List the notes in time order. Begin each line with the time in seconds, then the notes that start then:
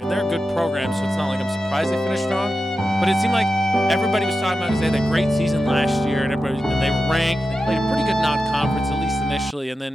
Already playing: G2 B3 D4 G4 D5
0.84 G2 E5
1.82 C4 G4 C5
2.31 F#5
2.78 G2 G5
3.73 B3 G4 D5
4.23 F#5
4.69 D2 E5
5.18 D5
5.66 B3 G4 D5 G5
6.62 C2 F#5
7.14 E5
7.64 A3 E4 E5 A5
8.60 C#2 G5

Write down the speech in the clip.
And they're a good program, so it's not like I'm surprised they finished strong. But it seemed like everybody was talking about because they had that great season last year, and everybody and they were ranked, and they played a pretty good non-conference at least initially, and then